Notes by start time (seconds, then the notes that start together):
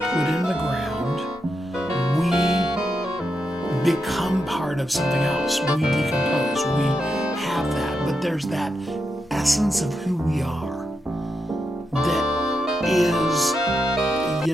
0.00 D#4 A#4 B4 F#5
0.11 G#3 A#3 B3 C#4 F#4
0.44 B3 A4 E5 F5
0.55 C#2
0.87 B3 F4 A4 E5
0.99 A3 B3 C#4 F4 A4 C#5
1.44 F#2
1.73 G#3 C#4 F4 B4
1.87 F#3 A#3 F4 F#4 C#5
2.32 C#2 C#4 F#4 A#4 F5
2.75 F#3 A#3 B3 F4 G#4 D#5
3.05 A#3 F4 F#4 C#5
3.19 F2 G3 C4 D#4 A4
3.62 G3 A3 D4 D#4 F4
4.07 C2
4.50 G3 A3 D4 D#4 F4
4.94 A#1 A3 D4 F4 C5
5.38 A3 A#3 C4 D4
5.67 C4 F4 A4 D5
5.82 F1 A2 F3 C4 D4 A#4
6.11 A3 D4 F4 C5
6.25 A3 A#3 C4 D4
6.55 C4 G4 A4 D5
6.69 A1
6.99 A3 D#4 G4 C5
7.12 G3 A3 C4
7.34 G#4
7.43 F#3 C4 D4 A4
7.57 D2
7.99 F#3 C4 D4
8.43 G2
8.87 G3 A3 A#3 F4
9.31 D2 D3
9.74 G3 A3 A#3 F4
10.19 E2
10.61 G3 D4 E4
11.06 A1
11.49 G3 A3 C#4 F4
11.93 D2 C4 F4 A4 D5
12.37 C4 D4 F4
12.67 C4 F4 A4 D#5
12.80 A1 A2 A3 D4 F4 C5
13.10 C4 F4 A4 D5
13.23 C4 D4 F4
13.53 D#4 A#4 C5 F5
13.67 C2 C3
13.97 C4 G4 A#4 D#5
14.11 A#3 C4 D#4
14.40 A3 D#4 G4 C5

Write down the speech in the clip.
put in the ground, we become part of something else. We decompose. We have that. But there's that essence of who we are that is, you